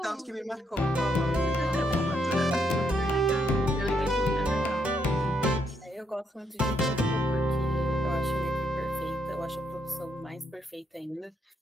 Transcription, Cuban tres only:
0.95 C4
1.34 E4
1.73 C4
1.92 E4
2.31 C4
2.51 F4
2.89 G4
3.29 C4
3.67 D4
4.07 B4
4.46 D4
4.85 B3
5.04 D4
5.43 A3 C4 E4
6.59 A3 C4 E4
6.79 A3 C4 E4
6.98 C4 G4 A4

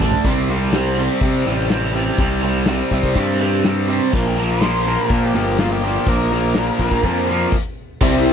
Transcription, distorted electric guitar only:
0.02 D3 A3 D4
0.26 C3 G3 C4
0.49 C3 G3 C4
0.73 C3 G3 C4
0.97 C3 G3 C4
1.22 C3 G3 C4
1.46 C3 G3 C4
1.69 C3 G3 C4
1.94 C3 G3 C4
2.18 C3 G3 C4
2.42 C3 G3 C4
2.67 C3 G3 C4
2.92 C3 G3 C4
3.16 C3 G3 C4
3.41 C3 G3 C4
3.65 C3 G3 C4
3.88 C3 G3 C4
4.14 A#2 F3 A#3
4.38 A#2 F3 A#3
4.62 A#2 F3 A#3
4.86 A#2 F3 A#3
5.11 A#2 F3 A#3
5.35 A#2 F3 A#3
5.59 A#2 F3 A#3
5.83 A#2 F3 A#3
6.08 A#2 F3 A#3
6.32 A#2 F3 A#3
6.56 A#2 F3 A#3
6.80 A#2 F3 A#3
7.05 A#2 F3 A#3
7.29 A#2 F3 A#3
8.02 C3 G3 C4

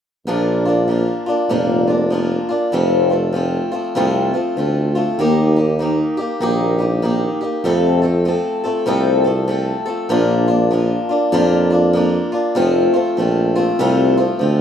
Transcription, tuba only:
0.27 A#1
1.49 F1
2.73 F1
3.96 C2
4.57 D2
5.18 D#2
6.41 A#1
7.64 F2
8.88 C2
10.10 A#1
11.33 F2
12.57 F1
13.18 A#1
13.79 C2
14.41 D2

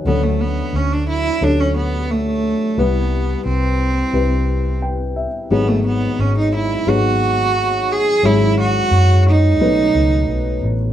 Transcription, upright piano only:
0.06 D2 D3 F#3 C#4 D4 A4
1.42 F#3 C#4 D4 A4
2.78 C2 C3 G3 E4 B4
4.13 G3 C4 E4 B4
4.82 G5
5.16 E5
5.50 G#1 G#2 F#3 B3 D#4 G#4
6.87 F#3 B3 D#4 G#4
8.23 G#1 G#2 F#3 C#4 E4 G#4
9.61 B1 B2 A3 C#4 D#4 B4

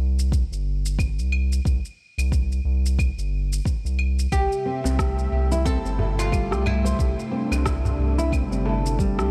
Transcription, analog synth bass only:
0.00 C2
0.52 G1
1.18 C2
1.65 C2
2.18 C2
2.65 C2
3.18 G1
3.85 C2
4.32 C2
4.85 C2
5.32 C2
5.85 G1
6.51 C2
6.99 C2
7.51 C2
7.98 C2
8.51 G1
9.18 C2

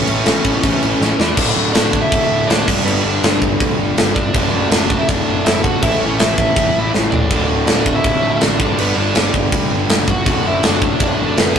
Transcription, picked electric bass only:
0.08 A1
0.26 A1
0.45 A1
0.64 A1
0.83 A1
1.00 A1
1.19 E2
1.38 D1
1.55 D1
1.75 D1
2.12 D1
2.30 D1
2.49 D1
2.68 G1
2.85 G1
3.04 G1
3.23 G1
3.42 G1
3.61 D2
3.79 G1
3.98 G1
4.16 G1
4.35 F#1
4.53 F#1
4.71 F#1
5.09 F#1
5.28 F#1
5.46 F#1
5.83 A1
6.02 A1
6.21 A1
6.38 A1
6.57 E2
6.76 A1
6.95 A1
7.13 A1
7.31 D1
7.50 D1
7.68 D1
8.04 D1
8.23 D1
8.42 A1
8.60 G1
8.78 G1
8.97 G1
9.15 G1
9.34 G1
9.52 D2
9.71 G1
9.89 G1
10.07 G1
10.26 F#1
10.45 F#1
10.64 F#1
11.00 F#1
11.20 F#1
11.38 F#1

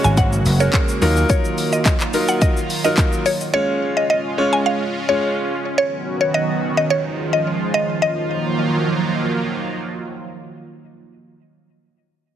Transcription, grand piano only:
Already playing: G#3 C#4 F#4 C#5
0.60 G#3 C#4 F#4 A#4
1.01 F#3 D#4 F4 A#4
2.14 F#3 D#4 F4 A#4
2.85 F#3 D#4 F4 A#4
3.54 G#3 C#4 F4 C#5
4.38 G#3 C#4 F4 C#5
5.09 G#3 C#4 F4 C#5

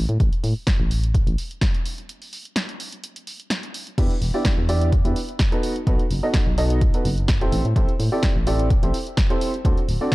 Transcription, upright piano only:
3.98 B3 D4 E4 G4 B4
4.34 B3 D4 E4 G4 D5
4.69 B3 D4 E4 G4 D5
5.05 B3 D4 E4 G4 B4
5.52 B3 D#4 F#4 A4 B4
5.87 B3 D#4 F#4 A4 B4
6.23 B3 D#4 F#4 A4 D#5
6.58 B3 D#4 F#4 A4 D#5
6.94 B3 D#4 F#4 A4 B4
7.41 C4 E4 G4 A4 C5
7.76 C4 E4 G4 A4 C5
8.12 C4 E4 G4 A4 D5
8.47 C4 E4 G4 A4 D5
8.83 C4 E4 G4 A4 C5
9.30 C4 E4 G4 A4 C5
9.65 C4 D4 F#4 A4 C5
10.01 C4 D4 F#4 A4 D5

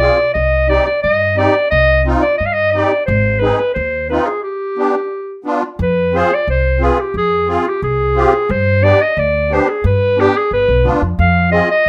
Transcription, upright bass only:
0.35 C2
1.04 G2
1.72 C2
2.40 G2
3.08 G#1
3.76 D#2
5.79 F2
6.47 C2
7.14 F2
7.82 C2
8.49 G2
9.17 D2
9.84 G2
10.51 G1
10.69 B1
10.85 D2
11.02 F2
11.19 F2

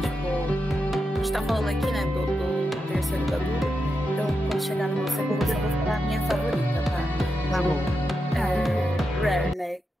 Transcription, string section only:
Already playing: D3 A3 B3 G4
1.83 D3 G3 C4 E4
5.41 D3 F#3 B3 F#4
8.99 E4

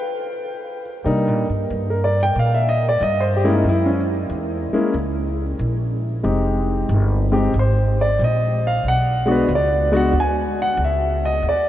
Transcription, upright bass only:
1.06 C3
1.27 A#2
1.49 G2
1.70 G2
2.36 A#2
3.01 G2
3.64 F#2
4.30 E2
4.72 muted upright bass stroke
4.94 C#2
5.59 A#1
6.24 F1
6.89 G1
7.54 G#1
8.19 A#1
8.84 B1
9.48 C#2
10.13 D2
10.77 C#2
11.43 D#2

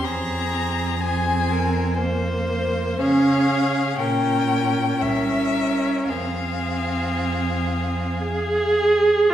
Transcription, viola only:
0.05 C4
1.01 C4
1.98 A#3
3.01 C#4
3.98 C#4
5.00 C#4
6.09 C4
8.23 G#4
9.30 F4

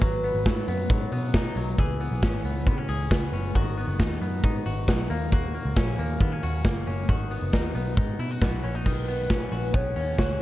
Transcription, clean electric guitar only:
0.02 F#3
0.24 B3
0.46 F#3
0.68 B3
0.90 F#3
1.12 B3
1.35 D#4
1.57 F#3
1.79 E3 G#4
2.01 B3
2.23 C#4
2.45 B3
2.67 B3
2.78 C#4
2.89 G#4
3.11 B3
3.33 C#4
3.55 D#3 F#4
3.78 B3
3.99 D#4
4.22 B3
4.44 D#4
4.66 F#4
4.88 B3
5.10 A#3
5.32 A#3 F#4
5.55 A#3
5.77 C#4
5.99 A#3
6.21 B3
6.32 C#4
6.43 F#4
6.65 A#3
6.87 C#4
7.09 D#3 F#4
7.31 B3
7.53 D#4
7.75 B3
7.98 D#4
8.20 E4
8.31 F#4
8.42 B3
8.64 C#4
8.75 D#4
8.86 D#3
9.08 B3
9.30 C#4
9.52 F#4
9.74 B3
9.96 C#4
10.19 F#4

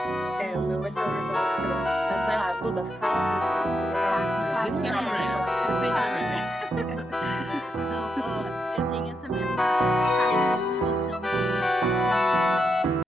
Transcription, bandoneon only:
Already playing: F#4 B4 D#5
0.82 D5
0.95 F#4 A4 C5
1.33 E4 A#4 C#5
1.85 A#4 F#5
2.90 B4
3.02 D#4 F#4 A4
3.40 B3 E4 G4
3.94 E4 G4 B4
4.96 D#5
5.07 F#4 A#4 C#5
5.46 G4 B4 E5
5.95 D#5 F#5 A5
6.96 C5
7.11 E4 G4 B4
7.49 D5
7.62 C5
7.77 E4 G4 B4
9.32 C5
9.57 D#4 F#4 B4
11.12 E5
11.23 G4 B4 D5
11.61 F#4 B4 D5
12.11 E5 F#5 A5

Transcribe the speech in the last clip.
É, o meu vai ser o Revelação. Mas vai lá, Duda, fala do, do Rare. Fala do Rare. Defende o Rare. Não, uh, eu tenho essa mesma, quase a mesma relação com, com